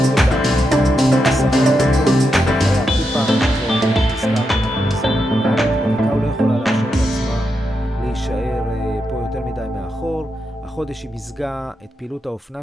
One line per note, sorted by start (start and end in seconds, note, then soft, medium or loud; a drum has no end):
0.00 0.18 D3 medium
0.00 0.18 E3 medium
0.00 0.18 G3 medium
0.00 0.18 C4 medium
0.00 0.18 E4 medium
0.00 2.84 E4 medium
0.00 2.84 C5 medium
0.00 0.69 D5 medium
0.00 2.84 G5 medium
0.00 shaker medium
0.17 0.35 A1 medium
0.17 kick loud
0.17 clap loud
0.17 closed hi-hat medium
0.17 tambourine medium
0.17 shaker medium
0.30 0.64 D3 medium
0.30 0.64 E3 medium
0.30 0.64 G3 medium
0.30 0.64 C4 medium
0.30 0.64 E4 loud
0.30 shaker medium
0.44 0.62 B1 loud
0.44 open hi-hat medium
0.44 tambourine soft
0.44 shaker medium
0.57 tambourine soft
0.57 shaker medium
0.71 0.89 C2 loud
0.71 1.04 D3 medium
0.71 1.05 E3 medium
0.71 1.04 G3 medium
0.71 1.05 C4 medium
0.71 0.83 D4 medium
0.71 1.05 E4 medium
0.71 0.83 D5 loud
0.71 2.86 E5 medium
0.71 closed hi-hat medium
0.71 tambourine soft
0.71 shaker medium
0.85 shaker medium
0.98 1.16 C3 loud
0.98 open hi-hat loud
0.98 tambourine medium
0.98 shaker medium
1.11 1.45 D3 medium
1.11 1.45 E3 medium
1.11 1.45 G3 medium
1.11 1.45 C4 medium
1.11 1.24 C4 medium
1.11 1.45 E4 medium
1.11 1.23 C5 medium
1.11 tambourine soft
1.11 shaker medium
1.25 1.34 C2 loud
1.25 1.37 E4 medium
1.25 1.37 E5 medium
1.25 clap loud
1.25 closed hi-hat medium
1.25 tambourine medium
1.25 shaker medium
1.39 1.48 C2 loud
1.39 shaker medium
1.52 1.70 C3 loud
1.52 1.75 D3 medium
1.52 1.74 E3 medium
1.52 1.74 G3 medium
1.52 1.75 C4 medium
1.52 1.75 D4 medium
1.52 open hi-hat medium
1.52 tambourine medium
1.52 shaker medium
1.66 1.78 D4 medium
1.66 1.77 D5 medium
1.66 tambourine soft
1.66 shaker medium
1.79 1.97 C2 loud
1.79 2.34 D3 medium
1.79 2.34 E3 medium
1.79 2.34 G3 medium
1.79 2.35 C4 medium
1.79 2.35 E4 medium
1.79 closed hi-hat medium
1.79 shaker medium
1.93 tambourine medium
1.93 shaker medium
2.06 2.24 C3 loud
2.06 2.30 G3 medium
2.06 2.29 G4 medium
2.06 open hi-hat medium
2.06 tambourine medium
2.06 shaker medium
2.20 tambourine soft
2.20 shaker medium
2.33 2.51 F1 medium
2.33 clap loud
2.33 closed hi-hat medium
2.33 tambourine medium
2.33 shaker medium
2.46 2.80 D3 medium
2.46 2.80 E3 medium
2.46 2.80 G3 medium
2.46 2.80 C4 medium
2.46 2.80 E4 loud
2.46 shaker medium
2.60 2.78 G1 loud
2.60 open hi-hat medium
2.60 tambourine soft
2.60 shaker medium
2.74 shaker medium
2.87 3.05 A1 loud
2.87 3.21 C3 medium
2.87 3.21 G3 medium
2.87 3.21 A3 medium
2.87 6.89 C4 medium
2.87 3.11 C4 medium
2.87 3.21 E4 medium
2.87 6.89 G4 medium
2.87 3.29 B4 loud
2.87 3.10 C5 loud
2.87 5.02 E5 medium
2.87 6.89 A5 medium
2.87 kick loud
2.87 downlifter medium
3.01 closed hi-hat medium
3.15 3.24 A2 loud
3.28 3.37 A2 loud
3.28 4.16 C3 medium
3.28 4.16 G3 medium
3.28 4.16 A3 medium
3.28 3.40 C4 medium
3.28 4.16 E4 medium
3.28 3.69 A4 loud
3.28 3.39 C5 medium
3.28 closed hi-hat medium
3.42 3.59 A1 loud
3.42 3.53 D4 medium
3.42 3.53 D5 medium
3.42 kick loud
3.42 clap loud
3.55 closed hi-hat soft
3.69 3.77 A2 loud
3.69 3.77 G4 medium
3.82 3.91 A2 loud
3.82 3.94 E4 medium
3.82 3.94 E5 medium
3.82 closed hi-hat medium
3.96 4.13 A1 loud
3.96 4.19 E4 medium
3.96 4.46 A4 medium
3.96 4.18 E5 medium
3.96 kick loud
4.09 closed hi-hat soft
4.23 4.40 A2 loud
4.23 4.35 C4 medium
4.23 4.34 C5 medium
4.36 closed hi-hat medium
4.50 4.68 A2 loud
4.50 5.00 B4 medium
4.50 kick loud
4.50 clap loud
4.63 4.96 C3 medium
4.63 4.96 G3 medium
4.63 4.97 A3 medium
4.63 4.97 E4 medium
4.63 closed hi-hat soft
4.77 4.94 G1 loud
4.91 closed hi-hat medium
5.04 5.21 A1 loud
5.04 5.37 C3 medium
5.04 5.37 G3 medium
5.04 5.37 A3 medium
5.04 5.16 C4 medium
5.04 5.37 E4 medium
5.04 6.62 A4 medium
5.04 5.15 C5 loud
5.04 6.91 D5 medium
5.31 5.40 A2 loud
5.44 5.53 A2 medium
5.44 6.33 C3 medium
5.44 6.33 G3 medium
5.44 6.33 A3 medium
5.44 5.56 C4 medium
5.44 6.33 E4 medium
5.44 5.56 C5 medium
5.58 5.76 A1 medium
5.58 5.70 D4 medium
5.58 5.69 D5 medium
5.58 clap loud
5.85 5.94 A2 medium
5.98 6.07 A2 medium
5.98 6.10 E4 medium
5.98 6.10 E5 medium
6.12 6.30 A1 loud
6.39 6.57 A2 loud
6.39 6.62 C4 medium
6.39 6.62 C5 medium
6.66 6.84 A2 loud
6.66 6.90 C3 medium
6.66 6.91 G3 medium
6.66 6.92 A3 medium
6.66 6.93 E4 medium
6.66 clap loud
6.91 11.67 A1 loud
6.91 11.65 C3 medium
6.91 11.66 G3 medium
6.91 11.68 A3 medium
6.91 11.67 C4 medium
6.91 8.78 C4 medium
6.91 11.69 E4 medium
6.91 11.67 A4 medium
6.91 11.67 E5 medium
6.91 11.67 G5 medium
6.91 kick loud
6.91 crash medium